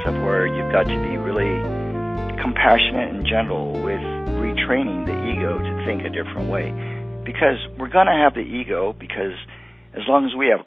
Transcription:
<<
  \new Staff \with { instrumentName = "Grand piano" } { \time 4/4 \key bes \major \tempo 4 = 114 <f'' g''>8 r8 f''4 c''4 d''4~ | d''8 r8 d''2. | r1 | d''1~ |
d''1 | }
  \new Staff \with { instrumentName = "Flugelhorn" } { \time 4/4 \key bes \major c''4. bes'8 a'8 bes'8 g'8 f'8~ | f'8 r2 r8 a'8 g'8 | gis'8 b8 dis'8 fis'8 gis'4.~ gis'16 r16 | r1 |
r1 | }
  \new Staff \with { instrumentName = "Nylon-string guitar" } { \time 4/4 \key bes \major << { <a c' f'>4. <a c' f'>4. <a c' f'>8 r8 | <bes f' a'>4 <bes f' a'>2 <bes f' a'>8 r8 | <gis cis' dis'>4 r8 <gis cis' dis'>4. <gis cis' dis'>4 | <bes, g d' f'>1~ |
<bes, g d' f'>1 | } \\ { d2 a,2 | g2 d2 | b,2 fis2 | r1 |
r1 | } >> }
  \new Staff \with { instrumentName = "Upright bass" } { \clef bass \time 4/4 \key bes \major d,4. a,,8 a,,8 a,,4. | g,,4. d,8 d,8 d,4. | b,,4. fis,8 fis,8 fis,4. | bes,,1~ |
bes,,1 | }
>>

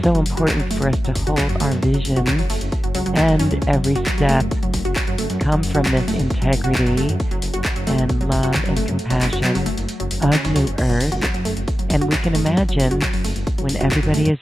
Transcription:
<<
  \new Staff \with { instrumentName = "Synth arpeggio sound" } { \clef bass \time 4/4 \key fis \minor \tempo 4 = 134 r16 fis16 r16 fis'16 fis16 fis16 a16 r8 fis16 r16 fis'16 fis16 fis16 a16 r16 | r16 fis16 r16 fis'16 fis16 fis16 a16 r8 fis16 fis16 fis16 a16 fis16 cis'16 r16 | r16 fis16 r16 fis'16 fis16 fis16 a16 r8 fis16 r16 fis'16 fis16 fis16 a16 r16 | r16 fis16 r16 fis'16 fis16 fis16 a16 r8 fis16 r16 fis'16 fis16 fis16 a16 r16 |
r16 fis16 r16 fis'16 fis16 fis16 a16 r8 fis16 r16 fis'16 fis16 fis16 a16 r16 | r16 fis16 r16 fis'16 fis16 fis16 a16 r8 fis16 r16 fis16 cis'16 cis'16 fis16 r16 | r16 fis16 r16 fis'16 fis16 fis16 a16 r8 fis16 r16 fis'16 fis16 fis16 a16 r16 | r16 fis16 r16 fis'16 fis16 fis16 a16 r8 fis16 r16 fis'16 fis16 fis16 a16 r16 | }
  \new Staff \with { instrumentName = "Detuned saw bass" } { \clef bass \time 4/4 \key fis \minor r16 fis,,16 fis,,16 fis,,16 r16 fis,,16 fis,,16 fis,,16 r16 fis,,16 fis,,16 fis,,16 r16 fis,16 fis,,16 fis,16 | r16 fis,,16 fis,,16 fis,,16 r16 fis,,16 fis,,16 fis,,16 r16 fis,,16 cis,16 fis,,16 r16 fis,,16 fis,16 cis,16 | r16 fis,,16 fis,,16 fis,,16 r16 fis,,16 fis,,16 fis,,16 r16 fis,,16 fis,,16 fis,,16 r16 fis,16 fis,,16 fis,16 | r16 fis,,16 fis,,16 fis,,16 r16 fis,,16 fis,,16 fis,,16 r16 fis,,16 fis,,16 fis,,16 r16 fis,16 fis,,16 fis,16 |
r16 fis,,16 fis,,16 fis,,16 r16 fis,,16 fis,,16 fis,,16 r16 fis,,16 fis,,16 fis,,16 r16 fis,16 fis,,16 fis,16 | r16 fis,,16 fis,,16 fis,,16 r16 fis,,16 fis,,16 fis,,16 r16 fis,,16 fis,,16 fis,,16 r16 fis,,16 cis,16 fis,,16 | r16 fis,,16 fis,,16 fis,,16 r16 fis,,16 fis,,16 fis,,16 r16 fis,,16 fis,,16 fis,,16 r16 fis,16 fis,,16 fis,16 | r16 fis,,16 fis,,16 fis,,16 r16 fis,,16 fis,,16 fis,,16 r16 fis,,16 fis,,16 fis,,16 r16 fis,16 fis,,16 fis,16 | }
  \new DrumStaff \with { instrumentName = "Drums" } \drummode { \time 4/4 <hh bd>16 hh16 <hh hho>16 hh16 <hc hh bd sn>16 hh16 <hh hho>16 hh16 <hh bd>16 hh16 <hh hho bd sn>16 hh16 <hc hh hho bd sn>16 hh16 <hh hho>16 <hh sn>16 | <hh bd>16 hh16 <hh hho>16 hh16 <hc hh bd sn>16 <hh hho>16 hho16 hh16 <hh bd>16 hh16 <hh hho>16 hh16 <hc hh bd sn>16 hh16 <hh hho>16 hh16 | <hh bd>16 hh16 <hh hho>16 hh16 <hc hh bd sn>16 hh16 <hh hho>16 hh16 <hh bd>16 hh16 <hh hho bd sn>16 hh16 <hc hh hho bd sn>16 hh16 <hh hho>16 <hh sn>16 | <hh bd>16 hh16 <hh hho>16 hh16 <hc hh bd sn>16 <hh hho>16 hho16 hh16 <hh bd>16 hh16 <hh hho>16 hh16 <hc hh bd sn>16 hh16 <hh hho>16 hh16 |
<hh bd>16 hh16 <hh hho>16 hh16 <hc hh bd sn>16 hh16 <hh hho>16 hh16 <hh bd>16 hh16 <hh hho bd sn>16 hh16 <hc hh hho bd sn>16 hh16 <hh hho>16 hh16 | hh16 hh16 <hc hho>16 hh16 <hc hh>16 <hh hho>16 hho16 hh16 hh16 hh16 <hh hho>16 hh16 <hc hh sn>16 <hh sn>16 <hh hho sn>16 hh16 | <cymc hh bd>16 hh16 <hh hho>16 hh16 <hc hh bd sn>16 hh16 <hh hho>16 hh16 <hh bd>16 hh16 <hh hho bd sn>16 hh16 <hc hh hho bd sn>16 hh16 <hh hho>16 <hh sn>16 | <hh bd>16 hh16 <hh hho>16 hh16 <hc hh bd sn>16 <hh hho>16 hho16 hh16 <hh bd>16 hh16 <hh hho>16 hh16 <hc hh bd sn>16 hh16 <hh hho>16 hh16 | }
>>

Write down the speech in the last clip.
so important for us to hold our vision and every step come from this integrity and love and compassion of New Earth. And we can imagine when everybody is